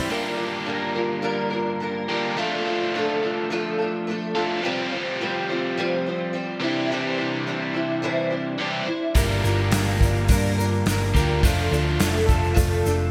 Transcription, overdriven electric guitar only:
0.00 0.11 C4 medium
0.00 0.11 E4 medium
0.10 2.07 G2 medium
0.10 2.07 D3 medium
0.10 2.07 G3 medium
0.10 2.07 A#3 medium
0.10 2.08 D4 medium
0.10 2.07 G4 medium
2.08 2.36 G2 medium
2.08 2.36 D3 medium
2.08 2.36 G3 medium
2.08 2.36 A#3 medium
2.08 2.36 D4 medium
2.08 2.35 G4 medium
2.37 4.34 F3 medium
2.37 4.34 A3 medium
2.37 4.34 D4 medium
2.37 4.34 F4 medium
4.35 4.60 F3 medium
4.35 4.62 A3 medium
4.35 4.62 D4 medium
4.35 4.62 F4 medium
4.62 6.59 F3 medium
4.62 6.61 G3 medium
4.62 6.60 C4 medium
4.62 6.62 G4 medium
6.60 8.57 C3 medium
6.60 8.58 E3 medium
6.60 8.58 G3 medium
6.60 8.58 C4 medium
6.60 8.59 G4 medium
8.59 8.86 C3 medium
8.59 8.86 E3 medium
8.59 8.87 G3 medium
8.59 8.87 C4 medium
8.59 8.87 G4 medium
9.15 11.12 G2 medium
9.15 11.13 D3 medium
9.15 11.13 G3 medium
9.15 11.13 A#3 medium
9.15 11.13 D4 medium
9.15 11.13 G4 medium
11.14 11.42 G2 medium
11.14 11.42 D3 medium
11.14 11.42 G3 medium
11.14 11.42 A#3 medium
11.14 11.42 D4 medium
11.14 11.41 G4 medium
11.43 13.10 F3 medium
11.43 13.10 A3 medium
11.43 13.10 D4 medium
11.43 13.10 F4 medium

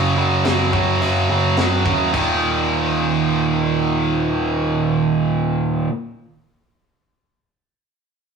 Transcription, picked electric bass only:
0.00 0.43 F#1 medium
0.46 0.73 F#1 medium
0.73 1.00 F#2 medium
1.02 1.28 F#1 medium
1.31 1.57 F#1 medium
1.59 1.85 F#2 medium
1.86 2.13 D#1 medium
2.14 5.86 D#1 medium

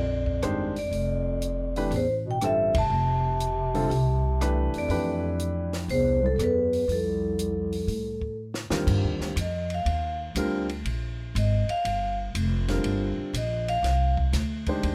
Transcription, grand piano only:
0.42 0.73 D#3 medium
0.42 0.73 G#3 medium
0.42 0.73 D4 medium
0.42 0.73 G4 medium
0.42 0.73 C5 medium
1.76 1.91 E3 medium
1.76 1.91 A3 medium
1.76 1.91 D4 medium
1.76 1.91 G4 medium
1.76 1.91 B4 medium
2.42 2.72 D3 medium
2.42 2.72 G3 medium
2.42 2.73 C4 medium
2.42 2.73 F4 medium
2.42 2.73 A4 medium
3.74 3.89 D3 medium
3.74 3.89 G3 medium
3.74 3.89 C4 medium
3.74 3.89 F4 medium
3.74 3.89 A4 medium
4.40 4.88 E3 medium
4.40 4.88 A3 medium
4.40 4.89 D4 medium
4.40 4.89 G4 medium
4.40 4.89 B4 medium
4.90 6.29 E3 medium
4.90 6.29 A3 medium
4.90 6.29 D4 medium
4.90 6.29 G4 medium
4.90 6.30 B4 medium
8.71 9.34 D#2 medium
8.71 9.34 D3 medium
8.71 9.34 G3 medium
8.71 9.34 C4 medium
8.71 9.34 F4 medium
8.71 9.34 A#4 medium
10.37 10.67 D3 medium
10.37 10.67 G3 medium
10.37 10.67 C4 medium
10.37 10.67 F4 medium
10.37 10.67 A#4 medium
12.69 13.31 D3 medium
12.69 13.32 G3 medium
12.69 13.32 C4 medium
12.69 13.32 F4 medium
12.69 13.32 A#4 medium
14.68 14.94 D#3 medium
14.68 14.94 G#3 medium
14.68 14.94 D4 medium
14.68 14.94 G4 medium
14.68 14.94 C5 medium

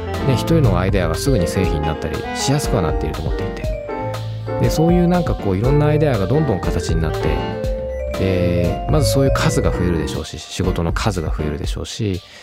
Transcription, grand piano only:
0.20 0.36 A3 medium
0.20 0.36 C4 medium
0.20 0.36 D#4 medium
0.20 0.36 A4 medium
1.54 1.93 C4 medium
1.54 1.93 D4 medium
1.54 1.93 F4 medium
1.54 1.93 G#4 medium
2.71 3.09 D4 medium
2.71 3.10 D#4 medium
2.71 3.10 G4 medium
2.71 3.10 A#4 medium
3.30 3.40 D4 medium
3.30 3.40 D#4 soft
3.30 3.40 G4 medium
3.30 3.41 A#4 medium
3.88 3.98 C4 medium
3.88 3.99 D#4 medium
3.88 3.99 G4 medium
3.88 3.99 A4 medium
4.46 4.57 C4 medium
4.46 4.57 D4 medium
4.46 4.58 F#4 medium
4.46 4.58 A4 medium
5.64 5.74 A#3 medium
5.64 5.74 D4 medium
5.64 5.75 F4 medium
5.64 5.75 A4 medium
6.33 6.49 A#3 medium
6.33 6.49 D4 medium
6.33 6.50 E4 medium
6.33 6.50 G4 medium
7.20 7.37 C4 medium
7.20 7.37 C#4 medium
7.20 7.37 F4 medium
7.20 7.37 G4 medium
9.73 10.11 G3 medium
9.73 10.11 D4 medium
9.73 10.12 D#4 medium
9.73 10.12 F4 medium
9.73 10.12 A#4 medium

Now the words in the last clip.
ね一人のアイデアがすぐに製品になったりしやすくはなっていると思っていて。でそういうなんかこういろんなアイデアがどんどん形になってでまずそういう数が増えるでしょうし仕事の数が増えるでしょうし